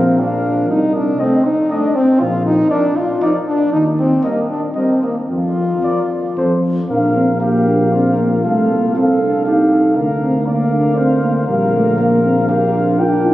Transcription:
Already playing: A#1 F3 C4 A#4 F5
0.19 F3 D4 A#4 F5
0.69 C2 D#4
0.95 D4
1.19 A3 C4 A4 D#5
1.45 D#4
1.70 A3 D4 A4 D#5
1.95 C4
2.20 A#1 F4
2.46 D#4
2.70 F3 D4 A#4 D5
2.97 F4
3.21 F3 D#4 A#4 D5
3.47 D4
3.72 D#2 D#4
3.99 C4
4.24 G3 A#3 A#4 D#5
4.50 D4
4.75 G3 C4 A#4 D#5
5.03 A#3
5.29 F2 F4
5.83 F3 A#4 D5
6.37 F2 F3 A4 C5
6.89 A#1 D4 A#4 F5
7.16 C4
7.41 A#3 G4 A#4 F5
7.67 D4
7.92 C4 F4
8.18 A#3
8.44 C2 A3 A4 F5
8.70 A#3
8.94 C4 A4 F5
9.21 D4
9.45 D#4 G4 A4 F5
9.71 A4
9.96 D2 D4 A#4 F5
10.23 C4
10.46 A#3 A#4 D5 F5
10.72 D4
10.96 C4 C5
11.22 A#3
11.46 A#1 G3 A#4 F5
11.73 A3
11.98 A#3 A#4 F5
12.24 C4
12.49 D4 G4 A#4 F5
12.74 F4
12.99 D4 F4 A#4 G5
13.26 D#4

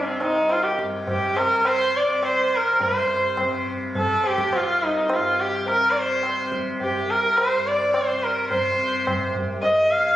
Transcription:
Already playing: C2 G2 C3
0.06 C4
0.21 C2 D#4, tabla na
0.49 F4, tabla na
0.63 G4
0.79 G2, tabla ke
1.07 G4, tabla tin, tabla ge
1.37 C3 A#4, tabla na
1.65 C5, tabla na
1.96 C3 D5
2.23 C5, tabla na
2.55 A#4
2.59 C2
2.80 G2 C5, tabla tin, tabla ge
3.37 C3, tabla na, tabla ge
3.66 tabla ge
3.95 A4, tabla tin, tabla ge
3.99 C3
4.24 G4, tabla na
4.38 tabla ke
4.53 F4, tabla na
4.59 C2
4.84 D#4
5.09 tabla na
5.14 G2 F4
5.41 G4
5.66 A#4, tabla tin
5.76 C3
5.91 D5
5.98 C5
6.23 tabla na
6.36 C3
6.52 tabla ke
6.80 G4, tabla tin, tabla ge
6.94 C2
7.10 A#4
7.38 C5, tabla na
7.54 G2
7.67 D5
7.94 C5, tabla na
8.12 C3
8.23 A#4
8.50 C5, tabla tin, tabla ge
8.69 C3
9.07 tabla na, tabla ge
9.28 C2
9.35 tabla ge
9.62 D#5, tabla tin, tabla ge
9.85 G2
9.91 F5

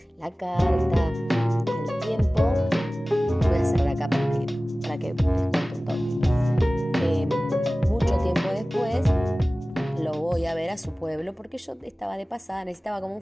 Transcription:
0.54 A#2 D#3
0.59 D#2 G#3 C#4 F#4, kick, closed hi-hat, shaker
0.66 F#4
0.80 shaker
0.94 A#4, kick, closed hi-hat
1.15 shaker
1.30 A#2, snare, closed hi-hat, shaker
1.50 shaker
1.67 B4, closed hi-hat
1.86 C#5, shaker
2.00 D#5, closed hi-hat, shaker
2.19 kick, shaker
2.35 F#2 A#2 D#3 G#3 C#5, kick, closed hi-hat
2.39 C#4 D#4
2.55 B4, shaker
2.71 snare, closed hi-hat, shaker
2.75 A#4
2.92 shaker
3.06 open hi-hat
3.11 G#4
3.27 F2, shaker
3.31 F#4
3.37 A2 D#3, kick
3.41 F#2 A#2 G#3 C#4, closed hi-hat, shaker
3.46 F4
3.62 shaker
3.75 kick, closed hi-hat
3.96 shaker
4.12 C#3, snare, closed hi-hat, shaker
4.33 shaker
4.48 closed hi-hat
4.68 shaker
4.81 closed hi-hat, shaker
5.03 shaker
5.18 F#2, kick, closed hi-hat
5.37 shaker
5.53 snare, closed hi-hat, shaker
5.74 shaker
5.85 A#2 D#3 G#3
5.90 C#4 F4, open hi-hat
6.10 shaker
6.17 B2 C#3
6.22 B2 D#3 G#3 C#4 F#4, kick, closed hi-hat, shaker
6.28 F#4
6.44 shaker
6.58 A#4, kick, closed hi-hat
6.78 shaker
6.94 F#2, snare, closed hi-hat, shaker
7.14 shaker
7.31 B4, closed hi-hat
7.50 C#5, shaker
7.63 D#5, closed hi-hat, shaker
7.83 kick, shaker
8.00 D#2 B4, kick, closed hi-hat
8.19 shaker
8.35 snare, closed hi-hat, shaker
8.51 A#4
8.56 shaker
8.71 G#4, open hi-hat
8.92 F2, shaker
9.02 F#2 A#2 D#3, kick, shaker
9.07 G#3 C#4 F#4, closed hi-hat
9.13 F4
9.20 F#4
9.26 shaker
9.40 kick, closed hi-hat
9.62 shaker
9.76 C#3, snare, closed hi-hat, shaker
9.97 shaker
10.13 closed hi-hat
10.32 kick, shaker
10.46 closed hi-hat, shaker
10.68 shaker
10.83 F#2, kick, closed hi-hat
11.03 shaker
11.18 snare, closed hi-hat, shaker
11.39 shaker
11.50 A#2 D#3 G#3, closed hi-hat
11.54 C#4 F#4
11.75 shaker

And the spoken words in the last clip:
la carta. Al tiempo, voy a cerrar acá para que, para que les cuente un toque. Em, mucho tiempo después, lo voy a ver a su pueblo porque yo estaba de pasada, necesitaba como un